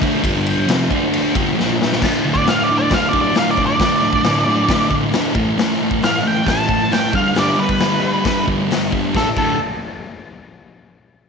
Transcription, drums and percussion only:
0.02 kick loud
0.02 ride medium
0.24 kick loud
0.24 ride medium
0.46 ride medium
0.69 snare loud
0.69 ride medium
0.91 kick medium
0.91 ride medium
1.13 ride medium
1.35 kick loud
1.35 ride medium
1.60 snare medium
1.82 snare medium
1.92 snare medium
2.02 kick loud
2.02 snare loud
2.02 crash loud
2.35 kick medium
2.46 snare loud
2.46 open hi-hat soft
2.91 kick loud
2.91 snare loud
2.91 open hi-hat medium
3.13 kick medium
3.35 snare loud
3.35 open hi-hat soft
3.57 kick medium
3.80 kick loud
3.80 snare loud
3.80 open hi-hat medium
4.13 kick medium
4.23 snare loud
4.23 open hi-hat soft
4.69 kick loud
4.69 snare loud
4.69 open hi-hat soft
4.91 kick medium
5.12 snare loud
5.12 open hi-hat soft
5.35 kick loud
5.58 snare loud
5.58 open hi-hat medium
5.91 kick medium
6.02 snare loud
6.02 open hi-hat medium
6.47 kick loud
6.47 snare loud
6.47 open hi-hat medium
6.69 kick medium
6.92 snare loud
6.92 open hi-hat medium
7.13 kick loud
7.35 snare loud
7.35 open hi-hat medium
7.69 kick medium
7.79 snare loud
7.79 open hi-hat soft
8.25 kick loud
8.25 snare loud
8.25 open hi-hat soft
8.48 kick medium
8.71 snare loud
8.71 open hi-hat soft
8.92 kick medium
9.15 kick loud
9.15 snare medium
9.36 kick medium
9.36 crash medium

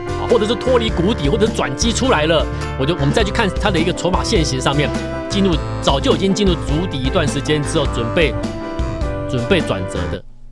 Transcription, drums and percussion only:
0.08 closed hi-hat medium
0.08 tambourine medium
0.30 snare loud
0.30 clap medium
0.30 closed hi-hat loud
0.30 tambourine medium
0.67 closed hi-hat medium
0.67 tambourine soft
0.88 kick loud
0.88 closed hi-hat medium
0.88 tambourine soft
1.24 kick medium
1.24 closed hi-hat medium
1.24 tambourine medium
1.46 snare loud
1.46 clap medium
1.46 closed hi-hat medium
1.46 tambourine medium
1.81 kick medium
1.81 closed hi-hat medium
1.81 tambourine soft
1.93 closed hi-hat medium
2.04 closed hi-hat medium
2.04 tambourine medium
2.40 kick medium
2.40 closed hi-hat medium
2.40 tambourine medium
2.52 snare soft
2.62 clap medium
2.62 tambourine medium
2.99 tambourine soft
3.10 snare medium
3.20 kick loud
3.20 closed hi-hat medium
3.56 kick medium
3.56 closed hi-hat medium
3.56 tambourine medium
3.67 closed hi-hat medium
3.77 snare loud
3.77 clap medium
3.77 closed hi-hat medium
3.77 tambourine medium
4.14 kick medium
4.14 closed hi-hat medium
4.14 tambourine soft
4.36 kick medium
4.36 closed hi-hat medium
4.36 tambourine medium
4.72 closed hi-hat medium
4.72 tambourine medium
4.84 snare soft
4.94 snare loud
4.94 clap medium
4.94 closed hi-hat loud
4.94 tambourine medium
5.30 closed hi-hat medium
5.30 tambourine soft
5.53 kick loud
5.53 closed hi-hat medium
5.53 tambourine soft
5.89 kick medium
5.89 closed hi-hat medium
5.89 tambourine medium
6.00 closed hi-hat medium
6.11 snare loud
6.11 clap medium
6.11 closed hi-hat medium
6.11 tambourine medium
6.47 kick medium
6.47 closed hi-hat medium
6.47 tambourine soft
6.58 closed hi-hat soft
6.69 kick medium
6.69 closed hi-hat medium
6.69 tambourine medium
7.05 kick medium
7.05 closed hi-hat medium
7.05 tambourine medium
7.27 snare loud
7.27 clap medium
7.27 closed hi-hat medium
7.27 tambourine medium
7.63 closed hi-hat medium
7.63 tambourine soft
7.75 snare soft
7.85 kick loud
7.85 closed hi-hat medium
7.85 tambourine soft
8.21 kick medium
8.21 closed hi-hat medium
8.21 tambourine medium
8.43 snare loud
8.43 clap medium
8.43 closed hi-hat medium
8.43 tambourine medium
8.62 snare soft
8.79 kick medium
8.79 closed hi-hat medium
8.79 tambourine soft
9.01 kick medium
9.01 closed hi-hat medium
9.01 tambourine medium
9.38 closed hi-hat medium
9.38 tambourine medium
9.59 snare loud
9.59 clap medium
9.59 closed hi-hat loud
9.59 tambourine medium
9.96 closed hi-hat medium
9.96 tambourine soft

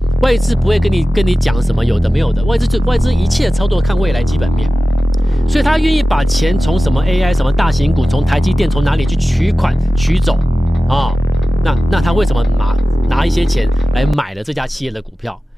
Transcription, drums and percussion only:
0.15 tambourine soft
0.24 tambourine soft
0.49 tambourine soft
0.58 tambourine medium
0.83 tambourine soft
0.92 tambourine medium
1.17 tambourine soft
1.26 tambourine medium
1.51 tambourine soft
1.60 tambourine medium
1.85 tambourine soft
1.93 tambourine medium
2.19 tambourine soft
2.27 tambourine medium
2.53 tambourine soft
2.61 tambourine medium
2.87 tambourine soft
2.95 tambourine medium
3.21 tambourine soft
3.29 tambourine medium
3.54 tambourine soft
3.63 tambourine medium
3.88 tambourine soft
3.97 tambourine medium
4.22 tambourine soft
4.31 tambourine medium
4.56 tambourine soft
4.65 tambourine medium
4.90 tambourine soft
4.99 tambourine medium
5.24 tambourine soft
5.32 tambourine medium
5.58 tambourine soft
5.66 tambourine medium
5.92 tambourine soft
6.00 tambourine medium
6.26 tambourine soft
6.34 tambourine medium
6.60 tambourine soft
6.68 tambourine medium
6.94 tambourine soft
7.02 tambourine medium
7.27 tambourine soft
7.36 tambourine medium
7.61 tambourine soft
7.70 tambourine medium
7.95 tambourine soft
8.04 tambourine medium
8.29 tambourine soft
8.38 tambourine medium
8.63 tambourine soft
8.71 tambourine medium
8.97 tambourine soft
9.05 tambourine medium
9.31 tambourine soft
9.39 tambourine medium
9.65 tambourine soft
9.73 tambourine medium
9.99 tambourine soft
10.07 tambourine medium
10.32 tambourine soft
10.41 tambourine medium
10.66 tambourine soft
10.75 tambourine medium
11.00 tambourine soft
11.09 tambourine medium
11.34 tambourine soft
11.43 tambourine medium
11.68 tambourine soft
11.77 tambourine medium
12.02 tambourine soft
12.10 tambourine medium
12.36 tambourine soft
12.44 tambourine medium
12.70 tambourine soft
12.78 tambourine medium
13.04 tambourine soft
13.12 tambourine medium
13.38 tambourine soft
13.46 tambourine medium
13.71 tambourine soft
13.80 tambourine medium
14.05 tambourine soft

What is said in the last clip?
外资不会跟你跟你讲什么有的没有的，外资就外资一切操作看未来基本面，所以他愿意把钱从什么 AI 什么大型股，从台积电从哪里去取款取走 啊？那那他为什么拿拿一些钱来买了这家企业的股票？